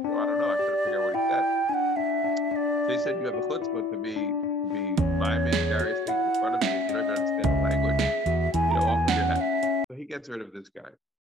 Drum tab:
HH |---------|---------|xxxxxxxxx|xxxxxxxxx|
SD |---------|---------|--o---o--|--o---o--|
BD |---------|---------|o--------|o--------|